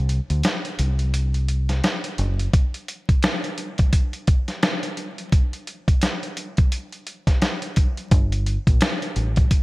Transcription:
0.00 0.19 C2 loud
0.09 closed hi-hat medium
0.30 0.41 D2 medium
0.30 closed hi-hat medium
0.43 snare loud
0.43 closed hi-hat medium
0.65 closed hi-hat soft
0.79 1.80 C2 loud
0.79 closed hi-hat medium
0.99 closed hi-hat medium
1.14 closed hi-hat medium
1.34 closed hi-hat medium
1.48 closed hi-hat medium
1.69 snare soft
1.69 closed hi-hat medium
1.84 snare loud
1.84 closed hi-hat medium
2.04 closed hi-hat medium
2.18 2.47 F#1 medium
2.18 closed hi-hat medium
2.40 closed hi-hat medium
2.53 kick loud
2.53 closed hi-hat medium
2.74 closed hi-hat medium
2.88 closed hi-hat medium
3.09 kick loud
3.09 closed hi-hat medium
3.23 snare loud
3.23 closed hi-hat medium
3.44 closed hi-hat soft
3.58 closed hi-hat medium
3.78 kick loud
3.78 closed hi-hat medium
3.93 kick medium
3.93 closed hi-hat medium
4.13 closed hi-hat medium
4.27 kick loud
4.27 closed hi-hat medium
4.48 snare soft
4.48 closed hi-hat medium
4.63 snare loud
4.63 closed hi-hat medium
4.83 closed hi-hat medium
4.97 closed hi-hat medium
5.18 closed hi-hat medium
5.32 kick loud
5.32 closed hi-hat medium
5.53 closed hi-hat medium
5.67 closed hi-hat medium
5.88 kick loud
5.88 closed hi-hat medium
6.02 snare loud
6.02 closed hi-hat medium
6.23 closed hi-hat soft
6.37 closed hi-hat medium
6.57 kick loud
6.57 closed hi-hat medium
6.72 closed hi-hat medium
6.92 closed hi-hat medium
7.07 closed hi-hat medium
7.27 kick medium
7.27 snare soft
7.27 closed hi-hat medium
7.42 snare loud
7.42 closed hi-hat medium
7.62 closed hi-hat medium
7.76 kick loud
7.76 closed hi-hat medium
7.97 closed hi-hat medium
8.11 8.56 G1 loud
8.11 kick loud
8.11 closed hi-hat medium
8.32 closed hi-hat medium
8.46 closed hi-hat medium
8.67 8.78 A#1 medium
8.67 kick loud
8.67 closed hi-hat medium
8.81 snare loud
8.81 closed hi-hat medium
9.02 closed hi-hat soft
9.16 9.44 A1 medium
9.16 closed hi-hat medium
9.36 kick loud
9.36 closed hi-hat medium
9.51 kick medium
9.51 closed hi-hat medium

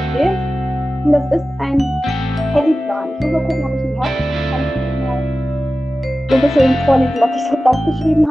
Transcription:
0.00 0.15 D2 loud
0.00 1.74 C4 medium
0.00 1.76 F#4 medium
0.00 1.77 A4 medium
0.00 1.47 F#5 medium
0.23 1.77 C2 medium
1.78 1.96 D2 loud
1.78 2.08 F#5 loud
2.04 2.55 A1 loud
2.04 4.00 C4 medium
2.04 4.02 G4 medium
2.09 4.03 A4 medium
2.09 2.21 G5 loud
2.37 3.24 E5 loud
3.20 4.11 C2 medium
3.20 3.47 C5 loud
3.50 4.07 C5 loud
4.03 4.29 C4 medium
4.03 4.30 E4 medium
4.03 4.30 G4 medium
4.03 4.30 A4 medium
4.03 6.00 D5 loud
4.19 4.67 D2 loud
4.30 6.27 C4 medium
4.30 6.27 E4 medium
4.30 6.28 F4 medium
4.36 6.29 A4 medium
4.75 6.51 C2 medium
6.03 6.29 C5 medium
6.29 6.55 C4 medium
6.29 6.56 E4 medium
6.29 6.56 F4 medium
6.29 6.56 A4 medium
6.29 6.44 E5 medium
6.57 7.08 F1 medium
6.57 8.26 C4 medium
6.57 8.26 D4 medium
6.57 8.26 G4 medium
6.57 7.12 F5 loud
6.63 8.26 A4 medium
7.16 7.69 F5 loud
7.72 8.26 A1 medium
7.72 8.02 G5 loud
8.01 8.26 E5 medium

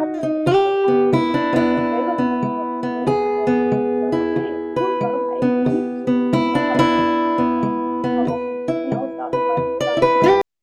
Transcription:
0.00 0.42 D#3 medium
0.00 0.22 D#4 medium
0.00 0.26 F#4 loud
0.23 0.44 D#4 medium
0.46 1.06 E2 medium
0.46 1.12 G4 medium
0.88 1.52 B3 soft
1.13 1.72 G#3 medium
1.13 1.55 E4 medium
1.34 2.20 D4 medium
1.53 2.18 B3 soft
1.53 3.07 E4 medium
1.77 2.37 E2 medium
2.18 2.83 B3 soft
2.43 3.02 G#3 medium
2.83 3.46 B3 soft
3.07 3.67 E2 medium
3.07 4.76 G#4 medium
3.47 5.41 B3 medium
3.72 4.32 G#3 medium
4.12 6.33 E4 medium
4.36 4.96 E2 medium
4.76 5.69 B4 medium
5.01 5.61 G#3 medium
5.42 6.07 B3 medium
5.66 6.26 E2 medium
5.66 6.33 G4 medium
6.07 6.74 B3 soft
6.33 6.92 G#3 medium
6.33 6.76 E4 medium
6.55 7.41 D4 medium
6.75 7.37 B3 soft
6.79 8.28 E4 loud
6.98 7.57 E2 medium
7.38 8.02 B3 soft
7.63 8.22 G#3 medium
8.04 8.25 B3 soft
8.27 8.87 E2 medium
8.27 9.32 B4 soft
8.68 9.96 E4 soft
8.92 9.52 G#3 medium
9.33 9.79 B4 soft
9.57 10.17 E2 medium
9.81 10.01 D5 medium
9.97 10.41 E4 soft
10.02 10.41 B4 medium
10.22 10.41 G#3 medium
10.22 10.41 G4 medium

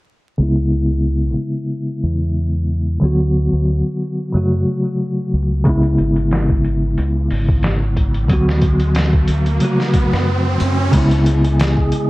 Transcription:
0.38 1.35 C#2 medium
0.38 2.96 C#3 medium
0.38 2.97 G#3 medium
0.38 2.97 B3 medium
0.43 2.98 E4 medium
2.03 2.99 E2 medium
3.00 3.50 D2 medium
3.00 4.27 D3 medium
3.00 4.28 F#3 medium
3.00 4.29 B3 medium
3.05 4.30 F#4 medium
3.53 3.82 D2 medium
4.33 4.63 F#2 medium
4.33 5.59 C#3 medium
4.33 5.60 F#3 medium
4.33 5.61 A3 medium
4.37 5.61 F#4 medium
5.33 5.96 C#2 medium
5.64 8.23 C#3 medium
5.64 8.23 G#3 medium
5.64 8.24 B3 medium
5.64 kick medium
5.64 closed hi-hat medium
5.64 riser medium
5.69 8.25 E4 loud
5.83 closed hi-hat soft
5.98 6.95 G#1 medium
5.98 closed hi-hat medium
6.16 closed hi-hat soft
6.31 snare loud
6.31 closed hi-hat medium
6.49 kick medium
6.64 closed hi-hat medium
6.98 7.27 C#2 loud
6.98 closed hi-hat medium
7.31 8.30 G#1 medium
7.31 open hi-hat medium
7.48 kick medium
7.63 snare medium
7.63 closed hi-hat medium
7.96 kick medium
7.96 closed hi-hat medium
8.14 closed hi-hat soft
8.28 9.26 D2 medium
8.28 9.55 D3 medium
8.28 9.55 F#3 medium
8.28 9.56 B3 medium
8.28 kick medium
8.28 closed hi-hat medium
8.33 9.57 F#4 medium
8.49 snare soft
8.62 kick medium
8.62 closed hi-hat medium
8.80 closed hi-hat soft
8.95 snare loud
8.95 closed hi-hat medium
9.13 kick medium
9.28 9.58 D2 medium
9.28 closed hi-hat medium
9.46 closed hi-hat soft
9.60 10.86 C#3 medium
9.60 10.87 F#3 medium
9.60 10.88 A3 medium
9.60 closed hi-hat medium
9.65 10.89 F#4 medium
9.80 snare soft
9.94 kick medium
9.94 closed hi-hat medium
10.13 10.58 F#2 medium
10.13 snare soft
10.60 10.90 F#2 medium
10.60 closed hi-hat medium
10.92 11.89 C#2 medium
10.92 12.09 C#3 medium
10.92 12.09 G#3 medium
10.92 12.09 B3 medium
10.92 12.09 G#4 medium
10.92 kick loud
10.92 closed hi-hat medium
10.92 crash medium
10.97 12.09 E4 loud
11.11 closed hi-hat soft
11.26 closed hi-hat medium
11.45 closed hi-hat soft
11.60 snare loud
11.60 closed hi-hat medium
11.77 kick medium
11.92 closed hi-hat medium

